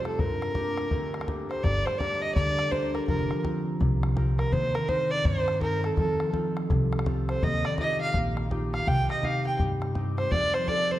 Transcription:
Already playing: harp C2 A3 C4 D#4 F4
0.05 fiddle A4, bodhran
0.19 harp G2, fiddle A#4, bodhran
0.30 bodhran
0.42 bodhran
0.55 harp A#3 D4 G4, bodhran
0.77 bodhran
0.91 harp D2, bodhran
1.14 bodhran
1.21 bodhran
1.27 harp A#3 D4 G4, bodhran
1.50 fiddle C5, bodhran
1.64 upright bass G1, harp G3, fiddle D5, bodhran
1.75 bodhran
1.85 fiddle C5, bodhran
1.98 harp D4 G4 A#4, fiddle D5, bodhran
2.22 fiddle D#5
2.35 upright bass D2, harp D3, fiddle D5, bodhran
2.59 bodhran
2.71 harp D4 G4 A#4, fiddle C5, bodhran
2.94 fiddle A#4, bodhran
3.08 upright bass F1, harp F3, fiddle A#4, bodhran
3.20 bodhran
3.31 bodhran
3.43 harp C4 F4 A#4, bodhran
3.80 upright bass C2, harp C3, bodhran
4.03 bodhran
4.16 harp C4 F4 A#4, bodhran
4.39 fiddle A#4, bodhran
4.52 upright bass D#2, harp D#3, fiddle C5, bodhran
4.64 bodhran
4.74 fiddle A#4, bodhran
4.88 harp C4 D#4 A#4, fiddle C5, bodhran
5.11 fiddle D5
5.25 upright bass G2, harp D#3, fiddle C5, bodhran
5.48 bodhran
5.61 harp C4 D#4 A#4, fiddle A#4, bodhran
5.84 fiddle A4, bodhran
5.97 upright bass F2, harp F3, fiddle A4, bodhran
6.09 bodhran
6.20 bodhran
6.33 harp C4 F4 A4, bodhran
6.57 bodhran
6.70 upright bass C2, harp C3, bodhran
6.93 bodhran
6.99 bodhran
7.06 harp C4 F4 A4, bodhran
7.29 fiddle C5, bodhran
7.43 upright bass D#2, harp D#3, fiddle D#5, bodhran
7.54 bodhran
7.65 fiddle D5, bodhran
7.78 harp D#4 F4 G4, fiddle D#5, bodhran
8.01 fiddle F5
8.14 upright bass A#1, harp A#3, bodhran
8.37 bodhran
8.50 harp D#4 F4 G4, bodhran
8.74 fiddle F5, bodhran
8.87 upright bass C2, harp C3, fiddle G5, bodhran
9.10 fiddle D#5, bodhran
9.23 harp C4 D#4 G4, fiddle F5, bodhran
9.47 fiddle G5
9.59 upright bass G2, harp G3, bodhran
9.82 bodhran
9.95 harp C4 D#4 G4, bodhran
10.18 fiddle C5, bodhran
10.31 upright bass F2, harp F3, fiddle D5, bodhran
10.43 bodhran
10.53 fiddle C5, bodhran
10.68 harp C4 F4 A4, fiddle D5, bodhran
10.91 fiddle C5

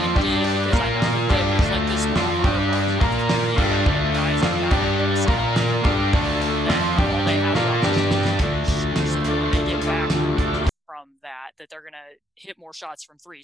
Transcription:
Already playing: fingered electric bass F2, distorted electric guitar F3 C4 F4, tonewheel organ F4 A4 D5, upright piano F4 A4 D5 F5
0.15 fingered electric bass G2, distorted electric guitar G3 D4 G4, tonewheel organ D4 G4 D5, upright piano D4 G4 D5 G5, kick, open hi-hat, cowbell
0.44 open hi-hat, cowbell
0.72 fingered electric bass A#2, distorted electric guitar A#3 F4 A#4, upright piano F4 A#4 F5 A#5, tonewheel organ F4 A#4 F5, kick, open hi-hat
1.02 snare, open hi-hat, cowbell
1.29 fingered electric bass G2, distorted electric guitar G3 D4 G4, upright piano F4 A4 D5 F5, tonewheel organ F4 A4 D5, kick, crash
1.59 fingered electric bass D2, distorted electric guitar D3 A3 D4, kick, cowbell
1.87 open hi-hat, cowbell
2.15 fingered electric bass F2, distorted electric guitar F3 C4 F4, upright piano F4 A4 D5 F5, snare, open hi-hat, cowbell
2.43 fingered electric bass G2, distorted electric guitar G3 D4 G4, upright piano D4 G4 D5 G5, tonewheel organ D4 G4 D5, kick, open hi-hat, cowbell
2.73 open hi-hat, cowbell
2.87 snare
3.00 fingered electric bass A#2, distorted electric guitar A#3 F4 A#4, tonewheel organ F4 A#4 F5, upright piano F4 A#4 F5 A#5, kick, open hi-hat
3.29 snare, open hi-hat, cowbell
3.56 fingered electric bass G2, distorted electric guitar G3 D4 G4, upright piano F4 A4 D5 F5, tonewheel organ F4 A4 D5, kick, crash
3.86 fingered electric bass D2, distorted electric guitar D3 A3 D4, kick, cowbell
4.14 open hi-hat
4.41 fingered electric bass F2, distorted electric guitar F3 C4 F4, upright piano F4 A4 D5 F5, snare, open hi-hat, cowbell
4.70 fingered electric bass G2, distorted electric guitar G3 D4 G4, upright piano D4 G4 D5 G5, tonewheel organ D4 G4 D5, kick, cowbell, crash
5.00 cowbell
5.27 fingered electric bass A#2, distorted electric guitar A#3 F4 A#4, upright piano F4 A#4 F5 A#5, tonewheel organ F4 A#4 F5, kick, open hi-hat
5.56 snare, open hi-hat, cowbell
5.84 fingered electric bass G2, distorted electric guitar G3 D4 G4, upright piano F4 A4 D5 F5, tonewheel organ F4 A4 D5, kick, open hi-hat
6.13 fingered electric bass D2, distorted electric guitar D3 A3 D4, kick, open hi-hat, cowbell
6.41 open hi-hat, cowbell
6.68 fingered electric bass F2, upright piano F4 A4 D5 F5, snare, open hi-hat, cowbell
6.72 distorted electric guitar F3 C4 F4
6.98 fingered electric bass G2, distorted electric guitar G3 D4 G4, upright piano D4 G4 D5 G5, tonewheel organ D4 G4 D5, kick, open hi-hat
7.26 snare, cowbell
7.55 fingered electric bass A#2, distorted electric guitar A#3 F4 A#4, upright piano F4 A4 D5 F5, snare
7.83 fingered electric bass G2, distorted electric guitar G3 D4 G4, upright piano D4 G4 D5 G5, tonewheel organ D4 G4 D5, snare, cowbell
7.96 snare
8.11 snare
8.25 snare
8.39 fingered electric bass D2, distorted electric guitar D3 A3 D4, steel-string acoustic guitar D3 A3 D4 F4 A4, kick, closed hi-hat
8.68 fingered electric bass D2, steel-string acoustic guitar D4 F4 A4, kick, closed hi-hat
8.96 fingered electric bass D2, steel-string acoustic guitar D3 A3 D4 F4 A4, tonewheel organ C5, snare, closed hi-hat
9.24 fingered electric bass D2, distorted electric guitar D3 A3 D4, tonewheel organ A3 D4 F4 D5, steel-string acoustic guitar D4 F4 A4, closed hi-hat
9.43 tonewheel organ C5
9.53 fingered electric bass D2, steel-string acoustic guitar A3 D4 F4 A4, kick, closed hi-hat
9.57 tonewheel organ A4
9.67 tonewheel organ G#4, snare
9.81 fingered electric bass D2, steel-string acoustic guitar D4 F4 A4, closed hi-hat
9.86 tonewheel organ G4
9.99 tonewheel organ A4
10.10 fingered electric bass D2, steel-string acoustic guitar D3 A3 D4 F4 A4, tonewheel organ G4, snare, closed hi-hat
10.37 fingered electric bass D2, overdriven electric guitar A3 D4, steel-string acoustic guitar F4 A4, tonewheel organ F#4, kick, closed hi-hat
10.41 overdriven electric guitar D3, steel-string acoustic guitar D4, tonewheel organ G4
10.53 snare
10.66 fingered electric bass C2, distorted electric guitar C3

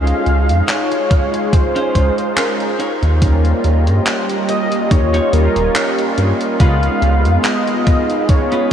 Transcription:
Already playing: analog synth bass C#2, analog polysynth G#3 D#4 F4 G#4, clean electric guitar C#4 F4 C5, string machine G#4 F5 C6, soft synth lead F5
0.07 closed hi-hat
0.26 analog synth bass C#2, closed hi-hat
0.49 analog synth bass F2, closed hi-hat
0.68 soft synth lead C#5, muted clean electric guitar stroke, clap, closed hi-hat
0.91 muted clean electric guitar stroke, closed hi-hat
1.10 muted clean electric guitar stroke, kick, closed hi-hat
1.33 muted clean electric guitar stroke, closed hi-hat
1.53 soft synth lead C5, kick, closed hi-hat
1.75 clean electric guitar C#4 F4 C5, closed hi-hat
1.95 analog synth bass C#2, analog polysynth G#3 D#4 F4 C5, kick, closed hi-hat
2.18 closed hi-hat
2.37 clean electric guitar C#4 F4 C5, soft synth lead A#4, clap, closed hi-hat
2.60 closed hi-hat
2.79 clean electric guitar D#4 G4 C#5, string machine G4 D#5 A#5, closed hi-hat
3.03 analog synth bass D#2, closed hi-hat
3.20 analog polysynth G3 A#3 C#4 F4, kick, closed hi-hat
3.45 closed hi-hat
3.64 analog synth bass D#2, closed hi-hat
3.87 analog synth bass G2, closed hi-hat
4.06 muted clean electric guitar stroke, clap, closed hi-hat
4.29 muted clean electric guitar stroke, closed hi-hat
4.49 soft synth lead D#5, muted clean electric guitar stroke, closed hi-hat
4.72 muted clean electric guitar stroke, closed hi-hat
4.91 analog synth bass D#2, soft synth lead C#5, kick, closed hi-hat
5.14 clean electric guitar D#4 G4 C#5, closed hi-hat
5.32 analog synth bass D#2, analog polysynth G3 A#3 C#4 F4, soft synth lead A#4, closed hi-hat
5.56 analog synth bass D#1, closed hi-hat
5.75 clean electric guitar D#4 G4 C#5, clap, closed hi-hat
5.98 closed hi-hat
6.18 analog synth bass G2, muted clean electric guitar stroke, closed hi-hat
6.41 closed hi-hat
6.58 analog synth bass C#2, analog polysynth G#3 B3 D#4 F4, clean electric guitar C#4 F4 B4, string machine G#4 F5 B5, soft synth lead F5, kick, closed hi-hat
6.83 closed hi-hat
7.02 analog synth bass C#2, closed hi-hat
7.25 analog synth bass F2, closed hi-hat
7.45 soft synth lead D#5, muted clean electric guitar stroke, clap, closed hi-hat
7.67 muted clean electric guitar stroke, closed hi-hat
7.87 muted clean electric guitar stroke, kick, closed hi-hat
8.10 muted clean electric guitar stroke, closed hi-hat
8.29 soft synth lead C#5, kick, closed hi-hat
8.52 clean electric guitar C#4 F4 B4, closed hi-hat

